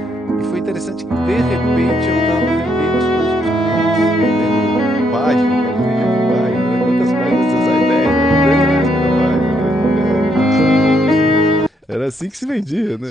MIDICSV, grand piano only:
0, 0, Header, 1, 2, 480
1, 0, Start_track
1, 0, Key_signature, 4, "major"
1, 0, Tempo, 829876
1, 640, Time_signature, 3, 2, 24, 8
1, 640, Tempo, 778210
1, 3520, Tempo, 759494
1, 7242, End_track
2, 0, Start_track
2, 0, Title_t, "Grand piano"
2, 0, Program_c, 0, 0
2, 0, Control_c, 0, 64, 127
2, 0, Note_on_c, 0, 44, 31
2, 0, Note_on_c, 0, 56, 23
2, 0, Note_on_c, 0, 60, 25
2, 0, Note_on_c, 0, 63, 27
2, 139, Note_off_c, 0, 56, 0
2, 139, Note_off_c, 0, 60, 0
2, 140, Note_off_c, 0, 63, 0
2, 161, Note_on_c, 0, 56, 23
2, 168, Note_on_c, 0, 60, 24
2, 168, Note_on_c, 0, 63, 24
2, 616, Note_off_c, 0, 56, 0
2, 619, Note_off_c, 0, 60, 0
2, 619, Note_off_c, 0, 63, 0
2, 639, Note_on_c, 0, 40, 40
2, 652, Control_c, 0, 64, 0
2, 653, Note_off_c, 0, 44, 0
2, 739, Control_c, 0, 64, 127
2, 802, Note_on_c, 0, 47, 31
2, 965, Note_on_c, 0, 56, 29
2, 1061, Note_off_c, 0, 47, 0
2, 1126, Note_on_c, 0, 59, 29
2, 1222, Note_off_c, 0, 56, 0
2, 1286, Note_on_c, 0, 64, 33
2, 1383, Note_off_c, 0, 59, 0
2, 1447, Note_on_c, 0, 59, 30
2, 1542, Note_off_c, 0, 64, 0
2, 1605, Note_on_c, 0, 56, 34
2, 1701, Note_off_c, 0, 59, 0
2, 1768, Note_on_c, 0, 59, 29
2, 1860, Note_off_c, 0, 56, 0
2, 1929, Note_on_c, 0, 64, 34
2, 2021, Note_off_c, 0, 59, 0
2, 2059, Note_off_c, 0, 40, 0
2, 2085, Note_on_c, 0, 44, 40
2, 2087, Note_off_c, 0, 64, 0
2, 2094, Control_c, 0, 64, 0
2, 2195, Control_c, 0, 64, 127
2, 2255, Note_on_c, 0, 52, 32
2, 2413, Note_on_c, 0, 56, 32
2, 2507, Note_off_c, 0, 52, 0
2, 2564, Note_on_c, 0, 59, 34
2, 2664, Note_off_c, 0, 56, 0
2, 2725, Note_on_c, 0, 56, 33
2, 2818, Note_off_c, 0, 59, 0
2, 2888, Note_on_c, 0, 59, 32
2, 2979, Note_off_c, 0, 56, 0
2, 3036, Note_on_c, 0, 56, 33
2, 3142, Note_off_c, 0, 59, 0
2, 3204, Note_on_c, 0, 59, 33
2, 3296, Note_off_c, 0, 56, 0
2, 3371, Note_on_c, 0, 56, 34
2, 3458, Note_off_c, 0, 59, 0
2, 3496, Note_off_c, 0, 44, 0
2, 3525, Note_off_c, 0, 56, 0
2, 3525, Note_on_c, 0, 47, 43
2, 3533, Control_c, 0, 64, 0
2, 3619, Control_c, 0, 64, 127
2, 3681, Note_on_c, 0, 54, 36
2, 3845, Note_on_c, 0, 59, 33
2, 3941, Note_off_c, 0, 54, 0
2, 4010, Note_on_c, 0, 54, 35
2, 4106, Note_off_c, 0, 59, 0
2, 4173, Note_on_c, 0, 59, 37
2, 4269, Note_off_c, 0, 54, 0
2, 4339, Note_on_c, 0, 54, 35
2, 4430, Note_off_c, 0, 59, 0
2, 4492, Note_on_c, 0, 59, 33
2, 4591, Note_off_c, 0, 54, 0
2, 4649, Note_on_c, 0, 54, 33
2, 4745, Note_off_c, 0, 59, 0
2, 4804, Note_on_c, 0, 59, 33
2, 4901, Note_off_c, 0, 54, 0
2, 4942, Note_off_c, 0, 47, 0
2, 4963, Note_off_c, 0, 59, 0
2, 4963, Note_on_c, 0, 39, 46
2, 4977, Control_c, 0, 64, 0
2, 5087, Control_c, 0, 64, 127
2, 5118, Note_on_c, 0, 51, 37
2, 5281, Note_on_c, 0, 54, 38
2, 5376, Note_off_c, 0, 51, 0
2, 5451, Note_on_c, 0, 59, 38
2, 5539, Note_off_c, 0, 54, 0
2, 5603, Note_on_c, 0, 54, 39
2, 5705, Note_off_c, 0, 59, 0
2, 5770, Note_on_c, 0, 59, 37
2, 5861, Note_off_c, 0, 54, 0
2, 5928, Note_on_c, 0, 54, 38
2, 6023, Note_off_c, 0, 59, 0
2, 6086, Note_on_c, 0, 59, 35
2, 6181, Note_off_c, 0, 54, 0
2, 6255, Note_on_c, 0, 54, 41
2, 6340, Note_off_c, 0, 59, 0
2, 6376, Note_off_c, 0, 39, 0
2, 6408, Note_off_c, 0, 54, 0
2, 6412, Note_on_c, 0, 44, 49
2, 6413, Control_c, 0, 64, 0
2, 6498, Control_c, 0, 64, 127
2, 6561, Note_on_c, 0, 51, 36
2, 6724, Note_on_c, 0, 56, 39
2, 6815, Note_off_c, 0, 51, 0
2, 6883, Note_on_c, 0, 63, 41
2, 6977, Note_off_c, 0, 56, 0
2, 7043, Note_on_c, 0, 56, 40
2, 7137, Note_off_c, 0, 63, 0
2, 7195, Note_on_c, 0, 63, 39
2, 7242, Note_off_c, 0, 44, 0
2, 7242, Note_off_c, 0, 56, 0
2, 7242, Note_off_c, 0, 63, 0
2, 7242, End_track
0, 0, End_of_file